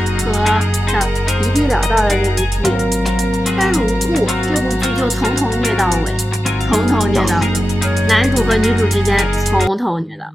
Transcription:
Already playing: F#1 F#3 A#3 D#4 F#4 G#4 A#4 D#5 F#5 A#5
0.06 closed hi-hat, cabasa
0.19 closed hi-hat, cabasa
0.34 closed hi-hat, cabasa
0.45 D#4 G#4 A#4, closed hi-hat, cabasa
0.61 closed hi-hat, cabasa
0.74 closed hi-hat, cabasa
0.87 D#4 G#4 C5, closed hi-hat, cabasa
1.01 A#4, closed hi-hat, cabasa
1.14 muted clean electric guitar stroke, closed hi-hat, cabasa
1.27 D#4 G#4 A#4 C5, closed hi-hat, cabasa
1.43 closed hi-hat, cabasa
1.56 A#4, closed hi-hat, cabasa
1.70 closed hi-hat, cabasa
1.83 D#5, closed hi-hat, cabasa
1.97 muted clean electric guitar stroke, closed hi-hat, cabasa
2.09 D#4 G#4 A#4 F#5, closed hi-hat, cabasa
2.24 closed hi-hat, cabasa
2.37 G#5, closed hi-hat, cabasa
2.52 closed hi-hat, cabasa
2.64 G#1 F#3 C4 F4 F#4 A#4 C5 F5, closed hi-hat, cabasa
2.79 closed hi-hat, cabasa
2.92 closed hi-hat, cabasa
3.06 C4 F4 F#4 A#4, closed hi-hat, cabasa
3.19 closed hi-hat, cabasa
3.33 muted clean electric guitar stroke, closed hi-hat, cabasa
3.46 C4 F4 F#4 G#4, closed hi-hat, cabasa
3.61 closed hi-hat, cabasa
3.73 A#4, closed hi-hat, cabasa
3.88 closed hi-hat, cabasa
4.01 closed hi-hat, cabasa
4.15 muted clean electric guitar stroke, closed hi-hat, cabasa
4.28 C4 F4 F#4 A#4, closed hi-hat, cabasa
4.43 closed hi-hat, cabasa
4.56 closed hi-hat, cabasa
4.71 closed hi-hat, cabasa
4.82 C4 F4 F#4 A#4, closed hi-hat, cabasa
4.98 closed hi-hat, cabasa
5.10 F#4, closed hi-hat, cabasa
5.23 C4 F4 F#4 A#4, closed hi-hat, cabasa
5.37 closed hi-hat, cabasa
5.50 muted clean electric guitar stroke, closed hi-hat, cabasa
5.63 C4 F4 F#4 A#4, closed hi-hat, cabasa
5.79 closed hi-hat, cabasa
5.92 closed hi-hat, cabasa
6.06 closed hi-hat, cabasa
6.19 closed hi-hat, cabasa
6.32 muted clean electric guitar stroke, closed hi-hat, cabasa
6.45 C4 F4 F#4 A#4 G#5, closed hi-hat, cabasa
6.60 F5, closed hi-hat, cabasa
6.72 F#1 F#3 A#3 D#4 G#4 A#4 D#5 F#5, closed hi-hat, cabasa
6.88 closed hi-hat, cabasa
7.01 closed hi-hat, cabasa
7.15 closed hi-hat, cabasa
7.27 closed hi-hat, cabasa
7.41 D#4 G#4 A#4, closed hi-hat, cabasa
7.55 closed hi-hat, cabasa
7.69 muted clean electric guitar stroke, closed hi-hat, cabasa
7.81 D#4 G#4 A#4 C#5, closed hi-hat, cabasa
7.97 closed hi-hat, cabasa
8.09 closed hi-hat, cabasa
8.24 closed hi-hat, cabasa
8.36 F#4, closed hi-hat, cabasa
8.50 muted clean electric guitar stroke, closed hi-hat, cabasa
8.63 D#4 G#4 A#4, closed hi-hat, cabasa
8.78 closed hi-hat, cabasa
8.91 G#4, closed hi-hat, cabasa
9.05 closed hi-hat, cabasa
9.18 D#4 G#4 A#4, closed hi-hat, cabasa
9.33 closed hi-hat, cabasa
9.46 closed hi-hat, cabasa
9.60 D#4 G#4 A#4, closed hi-hat, cabasa

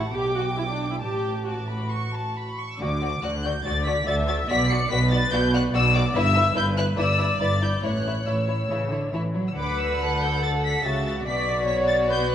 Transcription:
Already playing: A1 F#5
0.14 B1 B2 G4 G5 D6
0.35 F#4
0.57 E4
0.68 D4
0.90 E4
1.00 A1 A2 G4 A5 D6
1.46 F#4 A5 D6
1.68 B5
1.91 C#6
2.13 A5
2.36 B5
2.59 C#6
2.70 E6
2.80 D2 D3 F#4 D5 D6
3.02 F#4 D5
3.23 D2 D3 F#4 D5 F#6
3.45 F#4 D5 G6
3.65 D2 D3 F#4 D5 A6
3.86 F#4 D5 B6
4.07 D2 D3 F#4 D5 E5 A6
4.27 F#4 D5 A6
4.49 B1 B2 F#4 D5 B6
4.69 F#4 D5 C#7
4.90 B1 B2 F#4 B4 D5 B6
5.11 F#4 D5 A6
5.32 B1 B2 F#4 D5 G6
5.53 F#4 D5 F#6
5.74 B1 B2 F#4 D5 E6
5.95 F#4 D5 D6
6.15 G1 G2 E4 B4 E5 E6
6.35 E4 B4
6.55 G1 G2 E4 B4 G6
6.77 E4 B4 F#6
6.97 G1 G2 E4 B4 D5 E6
7.19 E4 B4
7.40 G1 G2 E4 B4 A6
7.61 E4 B4 G6
7.83 A1 A2 E4 C#5 F#6
8.05 E4 C#5
8.26 A1 A2 E4 C#5 E6
8.48 E4 C#5
8.70 A1 C#3 E4 C#5
8.91 D3 E4 C#5
9.12 A1 E3 E4 C#5
9.34 F#3 E4 C#5
9.47 E6
9.56 D2 D3 B4 F#5 D6
9.79 E6
10.00 A4 F#6
10.22 G6
10.43 A4 A6
10.64 B6
10.84 C#2 C#3 F#4 E5 A6
11.05 A6
11.26 B1 B2 F#4 D5 B6
11.47 D5
11.67 C#5 B6
11.88 A6
12.09 B4 G6
12.31 F#6

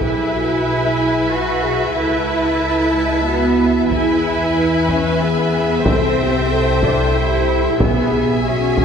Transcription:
0.00 B1 E4 G#4 B4 E5 G#5, taiko
0.33 F#4
0.65 G#4
1.30 F#4 B4
1.62 G#4
1.95 C#2 E4 A4 A5
2.28 B4
2.60 A4
2.92 G#3
3.25 B3 F#4
3.58 E4
3.89 E2 E4 G#4 B4 E5 G#5, taiko
4.56 B4
4.88 C#4, taiko
5.21 B3 G#4
5.84 C2 C4 A4 C5 G5, taiko
6.20 G4
6.52 A4
6.83 D4, taiko
7.15 E4 G4
7.79 B1 B2 B3 G#4 E5 G#5, taiko
8.46 C#4 F#4
8.77 taiko

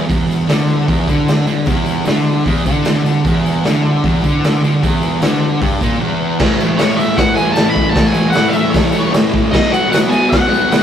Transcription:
0.07 E2, kick, open hi-hat, tambourine
0.31 tambourine
0.48 D3, snare, open hi-hat, tambourine
0.69 tambourine
0.86 E2, kick, open hi-hat, tambourine
1.08 D3, kick, tambourine
1.28 snare, open hi-hat, tambourine
1.47 D3, tambourine
1.66 E2, kick, open hi-hat, tambourine
1.86 tambourine
2.05 D3, snare, open hi-hat, tambourine
2.26 tambourine
2.45 E2, kick, open hi-hat, tambourine
2.65 D3, kick, tambourine
2.85 snare, open hi-hat, tambourine
3.04 D3, tambourine
3.25 E2, kick, open hi-hat, tambourine
3.46 tambourine
3.64 D3, snare, open hi-hat, tambourine
3.85 tambourine
4.04 E2, kick, open hi-hat, tambourine
4.23 D3, kick, tambourine
4.44 snare, open hi-hat, tambourine
4.64 D3, tambourine
4.82 E2, kick, open hi-hat, tambourine
5.03 tambourine
5.22 D3, snare, open hi-hat, tambourine
5.61 G2, kick, open hi-hat, tambourine
5.81 A#2, kick, tambourine
6.00 E2
6.39 A2 E3, kick, snare, crash
6.43 A3
6.57 A3, tambourine
6.61 E3
6.75 A2 E3 C#5, open hi-hat
6.79 A3, snare, tambourine
6.95 A3 E5
7.00 E3, tambourine
7.16 F#5, kick, snare, open hi-hat, tambourine
7.35 E3 A3 G#5, tambourine
7.52 A2 A5, open hi-hat, tambourine
7.57 E3 A3, snare
7.70 B5
7.76 kick
7.89 A2 A5
7.95 E3 A3, kick, snare, open hi-hat
8.07 G#5
8.12 A3, tambourine
8.17 E3
8.30 F#5, tambourine
8.34 A2 E3 A3, snare, open hi-hat
8.49 E5
8.53 E3 A3, tambourine
8.70 C#5, tambourine
8.74 kick, snare, open hi-hat
8.91 E3 A3, tambourine
9.10 A2 E3, open hi-hat
9.14 A3, snare, tambourine
9.34 kick
9.51 B2 F#3 D#5, kick, snare, crash
9.55 B3
9.70 B3 F#5, tambourine
9.74 F#3
9.89 B2 F#3 B3 F#5, tambourine
9.94 snare, open hi-hat
10.08 B3 G#5
10.12 F#3, tambourine
10.30 F#5, kick, snare, open hi-hat, tambourine
10.48 B3
10.52 F#3, tambourine
10.68 B2 F#3, open hi-hat
10.72 B3, snare, tambourine

